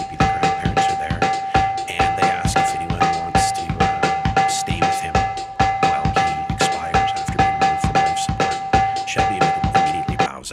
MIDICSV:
0, 0, Header, 1, 2, 480
1, 0, Start_track
1, 0, Tempo, 448766
1, 705, Time_signature, 4, 2, 24, 8
1, 10975, End_track
2, 0, Start_track
2, 0, Title_t, "Drums"
2, 215, Note_on_c, 9, 37, 68
2, 220, Note_on_c, 9, 36, 86
2, 221, Note_on_c, 9, 68, 62
2, 322, Note_off_c, 9, 37, 0
2, 327, Note_off_c, 9, 36, 0
2, 328, Note_off_c, 9, 68, 0
2, 460, Note_on_c, 9, 68, 60
2, 461, Note_on_c, 9, 37, 74
2, 461, Note_on_c, 9, 42, 50
2, 567, Note_off_c, 9, 68, 0
2, 568, Note_off_c, 9, 37, 0
2, 568, Note_off_c, 9, 42, 0
2, 699, Note_on_c, 9, 36, 86
2, 806, Note_off_c, 9, 36, 0
2, 821, Note_on_c, 9, 37, 63
2, 826, Note_on_c, 9, 68, 69
2, 928, Note_off_c, 9, 37, 0
2, 933, Note_off_c, 9, 68, 0
2, 946, Note_on_c, 9, 42, 52
2, 1053, Note_off_c, 9, 42, 0
2, 1182, Note_on_c, 9, 36, 67
2, 1289, Note_off_c, 9, 36, 0
2, 1304, Note_on_c, 9, 68, 64
2, 1305, Note_on_c, 9, 37, 67
2, 1410, Note_off_c, 9, 68, 0
2, 1412, Note_off_c, 9, 37, 0
2, 1422, Note_on_c, 9, 42, 54
2, 1529, Note_off_c, 9, 42, 0
2, 1651, Note_on_c, 9, 68, 64
2, 1657, Note_on_c, 9, 37, 62
2, 1660, Note_on_c, 9, 36, 90
2, 1758, Note_off_c, 9, 68, 0
2, 1764, Note_off_c, 9, 37, 0
2, 1767, Note_off_c, 9, 36, 0
2, 1898, Note_on_c, 9, 42, 51
2, 2005, Note_off_c, 9, 42, 0
2, 2131, Note_on_c, 9, 68, 60
2, 2136, Note_on_c, 9, 37, 69
2, 2139, Note_on_c, 9, 36, 67
2, 2238, Note_off_c, 9, 68, 0
2, 2243, Note_off_c, 9, 37, 0
2, 2246, Note_off_c, 9, 36, 0
2, 2373, Note_on_c, 9, 68, 57
2, 2377, Note_on_c, 9, 37, 70
2, 2377, Note_on_c, 9, 42, 46
2, 2480, Note_off_c, 9, 68, 0
2, 2484, Note_off_c, 9, 37, 0
2, 2484, Note_off_c, 9, 42, 0
2, 2620, Note_on_c, 9, 36, 92
2, 2727, Note_off_c, 9, 36, 0
2, 2736, Note_on_c, 9, 68, 72
2, 2740, Note_on_c, 9, 37, 65
2, 2842, Note_off_c, 9, 68, 0
2, 2847, Note_off_c, 9, 37, 0
2, 2864, Note_on_c, 9, 42, 47
2, 2971, Note_off_c, 9, 42, 0
2, 3102, Note_on_c, 9, 36, 67
2, 3209, Note_off_c, 9, 36, 0
2, 3215, Note_on_c, 9, 68, 59
2, 3228, Note_on_c, 9, 37, 72
2, 3322, Note_off_c, 9, 68, 0
2, 3335, Note_off_c, 9, 37, 0
2, 3346, Note_on_c, 9, 42, 46
2, 3453, Note_off_c, 9, 42, 0
2, 3581, Note_on_c, 9, 68, 62
2, 3583, Note_on_c, 9, 37, 65
2, 3584, Note_on_c, 9, 36, 84
2, 3688, Note_off_c, 9, 68, 0
2, 3690, Note_off_c, 9, 37, 0
2, 3691, Note_off_c, 9, 36, 0
2, 3829, Note_on_c, 9, 42, 52
2, 3936, Note_off_c, 9, 42, 0
2, 3952, Note_on_c, 9, 36, 64
2, 4059, Note_off_c, 9, 36, 0
2, 4067, Note_on_c, 9, 68, 66
2, 4068, Note_on_c, 9, 36, 67
2, 4073, Note_on_c, 9, 37, 60
2, 4174, Note_off_c, 9, 68, 0
2, 4175, Note_off_c, 9, 36, 0
2, 4180, Note_off_c, 9, 37, 0
2, 4307, Note_on_c, 9, 68, 60
2, 4313, Note_on_c, 9, 37, 71
2, 4313, Note_on_c, 9, 42, 53
2, 4414, Note_off_c, 9, 68, 0
2, 4420, Note_off_c, 9, 37, 0
2, 4420, Note_off_c, 9, 42, 0
2, 4548, Note_on_c, 9, 36, 90
2, 4655, Note_off_c, 9, 36, 0
2, 4669, Note_on_c, 9, 37, 69
2, 4670, Note_on_c, 9, 68, 75
2, 4776, Note_off_c, 9, 37, 0
2, 4777, Note_off_c, 9, 68, 0
2, 4796, Note_on_c, 9, 42, 52
2, 4903, Note_off_c, 9, 42, 0
2, 5029, Note_on_c, 9, 36, 70
2, 5136, Note_off_c, 9, 36, 0
2, 5154, Note_on_c, 9, 68, 56
2, 5155, Note_on_c, 9, 37, 71
2, 5261, Note_off_c, 9, 68, 0
2, 5262, Note_off_c, 9, 37, 0
2, 5262, Note_on_c, 9, 42, 56
2, 5369, Note_off_c, 9, 42, 0
2, 5506, Note_on_c, 9, 37, 69
2, 5508, Note_on_c, 9, 36, 90
2, 5509, Note_on_c, 9, 68, 61
2, 5613, Note_off_c, 9, 37, 0
2, 5615, Note_off_c, 9, 36, 0
2, 5616, Note_off_c, 9, 68, 0
2, 5744, Note_on_c, 9, 42, 53
2, 5851, Note_off_c, 9, 42, 0
2, 5984, Note_on_c, 9, 68, 65
2, 5990, Note_on_c, 9, 36, 70
2, 5994, Note_on_c, 9, 37, 61
2, 6091, Note_off_c, 9, 68, 0
2, 6097, Note_off_c, 9, 36, 0
2, 6101, Note_off_c, 9, 37, 0
2, 6231, Note_on_c, 9, 68, 61
2, 6233, Note_on_c, 9, 37, 74
2, 6233, Note_on_c, 9, 42, 49
2, 6338, Note_off_c, 9, 68, 0
2, 6340, Note_off_c, 9, 37, 0
2, 6340, Note_off_c, 9, 42, 0
2, 6471, Note_on_c, 9, 36, 88
2, 6578, Note_off_c, 9, 36, 0
2, 6592, Note_on_c, 9, 37, 70
2, 6595, Note_on_c, 9, 68, 74
2, 6699, Note_off_c, 9, 37, 0
2, 6702, Note_off_c, 9, 68, 0
2, 6704, Note_on_c, 9, 42, 47
2, 6811, Note_off_c, 9, 42, 0
2, 6948, Note_on_c, 9, 36, 65
2, 7055, Note_off_c, 9, 36, 0
2, 7069, Note_on_c, 9, 37, 67
2, 7076, Note_on_c, 9, 68, 58
2, 7176, Note_off_c, 9, 37, 0
2, 7182, Note_off_c, 9, 68, 0
2, 7186, Note_on_c, 9, 42, 51
2, 7293, Note_off_c, 9, 42, 0
2, 7424, Note_on_c, 9, 37, 65
2, 7426, Note_on_c, 9, 36, 82
2, 7433, Note_on_c, 9, 68, 64
2, 7531, Note_off_c, 9, 37, 0
2, 7533, Note_off_c, 9, 36, 0
2, 7540, Note_off_c, 9, 68, 0
2, 7663, Note_on_c, 9, 42, 51
2, 7770, Note_off_c, 9, 42, 0
2, 7790, Note_on_c, 9, 36, 58
2, 7897, Note_off_c, 9, 36, 0
2, 7902, Note_on_c, 9, 37, 64
2, 7906, Note_on_c, 9, 36, 68
2, 7906, Note_on_c, 9, 68, 67
2, 8009, Note_off_c, 9, 37, 0
2, 8013, Note_off_c, 9, 36, 0
2, 8013, Note_off_c, 9, 68, 0
2, 8144, Note_on_c, 9, 37, 67
2, 8144, Note_on_c, 9, 42, 49
2, 8149, Note_on_c, 9, 68, 62
2, 8251, Note_off_c, 9, 37, 0
2, 8251, Note_off_c, 9, 42, 0
2, 8256, Note_off_c, 9, 68, 0
2, 8385, Note_on_c, 9, 36, 90
2, 8492, Note_off_c, 9, 36, 0
2, 8504, Note_on_c, 9, 37, 72
2, 8512, Note_on_c, 9, 68, 73
2, 8611, Note_off_c, 9, 37, 0
2, 8619, Note_off_c, 9, 68, 0
2, 8622, Note_on_c, 9, 42, 50
2, 8729, Note_off_c, 9, 42, 0
2, 8865, Note_on_c, 9, 36, 67
2, 8972, Note_off_c, 9, 36, 0
2, 8984, Note_on_c, 9, 37, 67
2, 8991, Note_on_c, 9, 68, 57
2, 9091, Note_off_c, 9, 37, 0
2, 9098, Note_off_c, 9, 68, 0
2, 9103, Note_on_c, 9, 42, 56
2, 9210, Note_off_c, 9, 42, 0
2, 9340, Note_on_c, 9, 68, 69
2, 9343, Note_on_c, 9, 37, 65
2, 9346, Note_on_c, 9, 36, 90
2, 9447, Note_off_c, 9, 68, 0
2, 9450, Note_off_c, 9, 37, 0
2, 9453, Note_off_c, 9, 36, 0
2, 9585, Note_on_c, 9, 42, 55
2, 9692, Note_off_c, 9, 42, 0
2, 9822, Note_on_c, 9, 37, 64
2, 9824, Note_on_c, 9, 68, 62
2, 9825, Note_on_c, 9, 36, 65
2, 9929, Note_off_c, 9, 37, 0
2, 9931, Note_off_c, 9, 68, 0
2, 9932, Note_off_c, 9, 36, 0
2, 10063, Note_on_c, 9, 68, 58
2, 10068, Note_on_c, 9, 37, 76
2, 10068, Note_on_c, 9, 42, 53
2, 10170, Note_off_c, 9, 68, 0
2, 10175, Note_off_c, 9, 37, 0
2, 10175, Note_off_c, 9, 42, 0
2, 10308, Note_on_c, 9, 36, 93
2, 10415, Note_off_c, 9, 36, 0
2, 10425, Note_on_c, 9, 68, 70
2, 10434, Note_on_c, 9, 37, 72
2, 10532, Note_off_c, 9, 68, 0
2, 10541, Note_off_c, 9, 37, 0
2, 10547, Note_on_c, 9, 42, 51
2, 10654, Note_off_c, 9, 42, 0
2, 10787, Note_on_c, 9, 36, 69
2, 10894, Note_off_c, 9, 36, 0
2, 10901, Note_on_c, 9, 68, 59
2, 10911, Note_on_c, 9, 37, 71
2, 10975, Note_off_c, 9, 37, 0
2, 10975, Note_off_c, 9, 68, 0
2, 10975, End_track
0, 0, End_of_file